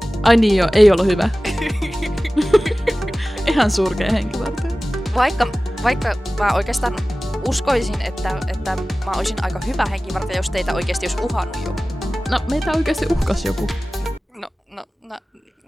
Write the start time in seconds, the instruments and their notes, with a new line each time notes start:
Already playing: analog synth pad G3 D4 F4 A#4
0.02 detuned saw bass G1, synth arpeggio sound A#5, open hi-hat, mid tom, shaker
0.14 detuned saw bass G1, synth arpeggio sound F4, closed hi-hat
0.26 synth arpeggio sound A#4, kick, snare, closed hi-hat, shaker
0.38 closed hi-hat
0.50 detuned saw bass G1, synth arpeggio sound G4, open hi-hat, shaker
0.62 synth arpeggio sound A#4, closed hi-hat, mid tom
0.74 synth arpeggio sound G5, kick, closed hi-hat, shaker
0.86 detuned saw bass D2, closed hi-hat
0.98 detuned saw bass G1, open hi-hat, shaker
1.10 synth arpeggio sound G4, snare, closed hi-hat
1.22 kick, snare, closed hi-hat, open hi-hat, mid tom
1.34 synth arpeggio sound G5, snare, closed hi-hat
1.46 detuned saw bass G1, synth arpeggio sound G4, snare, open hi-hat, shaker
1.58 synth arpeggio sound A#4, closed hi-hat
1.70 synth arpeggio sound G4, kick, closed hi-hat, shaker
1.82 synth arpeggio sound F4, closed hi-hat, mid tom
1.94 detuned saw bass G1, synth arpeggio sound A#5, open hi-hat, shaker
2.06 detuned saw bass G1, synth arpeggio sound F4, snare, closed hi-hat
2.18 synth arpeggio sound A#4, kick, snare, closed hi-hat, shaker
2.30 closed hi-hat
2.42 detuned saw bass G1, synth arpeggio sound G4, open hi-hat, mid tom, shaker
2.54 synth arpeggio sound A#4, closed hi-hat
2.66 synth arpeggio sound G5, kick, closed hi-hat, shaker
2.78 detuned saw bass G1, closed hi-hat
2.90 detuned saw bass F1, open hi-hat, shaker
3.02 synth arpeggio sound G4, closed hi-hat, mid tom
3.14 kick, snare, closed hi-hat, shaker
3.26 synth arpeggio sound G5, snare, closed hi-hat
3.38 detuned saw bass G1, synth arpeggio sound G4, open hi-hat, shaker
3.50 synth arpeggio sound A#4, closed hi-hat
3.62 synth arpeggio sound G4, kick, closed hi-hat, mid tom, shaker
3.74 synth arpeggio sound F4, closed hi-hat
3.86 detuned saw bass G1, synth arpeggio sound A#5, open hi-hat, shaker
3.98 detuned saw bass G1, synth arpeggio sound F4, closed hi-hat
4.10 synth arpeggio sound A#4, kick, snare, closed hi-hat, shaker
4.22 closed hi-hat, mid tom
4.34 detuned saw bass G1, synth arpeggio sound G4, open hi-hat, shaker
4.46 synth arpeggio sound A#4, closed hi-hat
4.58 synth arpeggio sound G5, kick, closed hi-hat, shaker
4.70 detuned saw bass D2, closed hi-hat
4.82 detuned saw bass F1, open hi-hat, mid tom, shaker
4.94 synth arpeggio sound G4, snare, closed hi-hat
5.06 kick, snare, closed hi-hat, open hi-hat
5.18 synth arpeggio sound G5, snare, closed hi-hat
5.30 detuned saw bass A1, synth arpeggio sound G4, snare, open hi-hat, shaker
5.42 synth arpeggio sound A#4, closed hi-hat, mid tom
5.54 synth arpeggio sound F#4, analog synth pad F#4 A4, kick, closed hi-hat, shaker
5.66 synth arpeggio sound F#4, closed hi-hat
5.78 detuned saw bass G1, synth arpeggio sound A5, open hi-hat, shaker
5.90 detuned saw bass G1, synth arpeggio sound F#4, snare, closed hi-hat, mid tom
6.02 synth arpeggio sound A4, kick, snare, closed hi-hat, shaker
6.14 closed hi-hat
6.26 detuned saw bass G1, synth arpeggio sound F#4, open hi-hat, shaker
6.38 synth arpeggio sound A4, closed hi-hat
6.50 synth arpeggio sound F#5, kick, closed hi-hat, mid tom, shaker
6.62 detuned saw bass G1, closed hi-hat
6.74 detuned saw bass G1, open hi-hat, shaker
6.86 synth arpeggio sound F#4, closed hi-hat
6.98 kick, snare, closed hi-hat, shaker
7.10 synth arpeggio sound F#5, snare, closed hi-hat, mid tom
7.22 detuned saw bass G1, synth arpeggio sound F#4, open hi-hat, shaker
7.34 synth arpeggio sound A4, closed hi-hat
7.46 synth arpeggio sound F#4, kick, closed hi-hat, shaker
7.58 synth arpeggio sound F#4, closed hi-hat
7.70 detuned saw bass G1, synth arpeggio sound A5, open hi-hat, mid tom, shaker
7.82 detuned saw bass G1, synth arpeggio sound F#4, closed hi-hat
7.94 synth arpeggio sound A4, kick, snare, closed hi-hat, shaker
8.06 closed hi-hat
8.18 detuned saw bass G1, synth arpeggio sound F#4, open hi-hat, shaker
8.30 synth arpeggio sound A4, closed hi-hat, mid tom
8.42 synth arpeggio sound F#5, kick, closed hi-hat, shaker
8.54 detuned saw bass D2, closed hi-hat
8.66 detuned saw bass G1, open hi-hat, shaker
8.78 synth arpeggio sound F#4, snare, closed hi-hat
8.90 kick, snare, closed hi-hat, open hi-hat, mid tom
9.02 synth arpeggio sound F#5, snare, closed hi-hat
9.14 detuned saw bass G1, synth arpeggio sound F#4, snare, open hi-hat, shaker
9.26 synth arpeggio sound A4, closed hi-hat
9.38 analog synth pad A3 D#4 F4, synth arpeggio sound G4, kick, closed hi-hat, shaker
9.50 synth arpeggio sound F4, closed hi-hat, mid tom
9.62 detuned saw bass G1, synth arpeggio sound A5, open hi-hat, shaker
9.74 detuned saw bass G1, synth arpeggio sound F4, snare, closed hi-hat
9.86 synth arpeggio sound A4, kick, snare, closed hi-hat, shaker
9.98 closed hi-hat
10.10 detuned saw bass G1, synth arpeggio sound G4, open hi-hat, mid tom, shaker
10.22 synth arpeggio sound A4, closed hi-hat
10.34 synth arpeggio sound G5, kick, closed hi-hat, shaker
10.46 detuned saw bass G1, closed hi-hat
10.58 detuned saw bass F1, open hi-hat, shaker
10.70 synth arpeggio sound G4, closed hi-hat, mid tom
10.82 kick, snare, closed hi-hat, shaker
10.94 synth arpeggio sound G5, snare, closed hi-hat
11.06 detuned saw bass G1, synth arpeggio sound G4, open hi-hat, shaker
11.18 synth arpeggio sound A4, closed hi-hat
11.30 synth arpeggio sound G4, kick, closed hi-hat, mid tom, shaker
11.42 synth arpeggio sound F4, closed hi-hat
11.54 detuned saw bass G1, synth arpeggio sound A5, open hi-hat, shaker
11.66 detuned saw bass G1, synth arpeggio sound F4, closed hi-hat
11.78 synth arpeggio sound A4, kick, snare, closed hi-hat, shaker
11.90 closed hi-hat, mid tom
12.02 detuned saw bass G1, synth arpeggio sound G4, open hi-hat, shaker
12.14 synth arpeggio sound A4, closed hi-hat
12.26 synth arpeggio sound G5, kick, closed hi-hat, shaker
12.38 detuned saw bass D2, closed hi-hat
12.50 detuned saw bass G1, open hi-hat, mid tom, shaker
12.62 synth arpeggio sound G5, snare, closed hi-hat
12.74 kick, snare, closed hi-hat, open hi-hat
12.86 synth arpeggio sound D5, snare, closed hi-hat
12.98 detuned saw bass G1, synth arpeggio sound A4, snare, open hi-hat, shaker
13.10 synth arpeggio sound F4, closed hi-hat, mid tom
13.21 analog synth pad G3 D4 F4 A#4, synth arpeggio sound G4, kick, closed hi-hat, crash, shaker
13.34 synth arpeggio sound F4, closed hi-hat
13.46 detuned saw bass G1, synth arpeggio sound A#5, open hi-hat, shaker
13.58 detuned saw bass G1, synth arpeggio sound F4, snare, closed hi-hat, mid tom, shaker
13.70 synth arpeggio sound A#4, kick, snare, clap, closed hi-hat, shaker
13.82 closed hi-hat
13.94 detuned saw bass G1, synth arpeggio sound G4, open hi-hat, shaker
14.05 synth arpeggio sound A#4, closed hi-hat, shaker